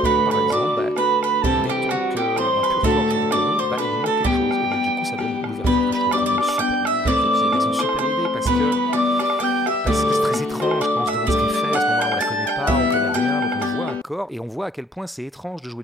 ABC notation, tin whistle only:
X:1
M:3/4
L:1/16
Q:"Swing" 1/4=128
K:Em
V:1 name="Tin whistle"
b2 b2 d'2 z2 b2 b2 | a3/2 a/2 g2 f2 g2 c'4 | a2 a2 d'2 c'2 b2 a2 | g8- g2 z2 |
[K:G] b2 b2 d'/2 d'/2 d' d'2 g'2 e'2 | d'4- d'3/2 d'/2 c'2 c'4 | b2 b2 d'2 d'2 g'2 e'2 | d'3- d'/2 z2 z/2 c'2 d'2 e'2 |
d'2 d'2 f'2 g'2 a'2 g'3/2 f'/2 | e'2 f'2 g'6 z2 |]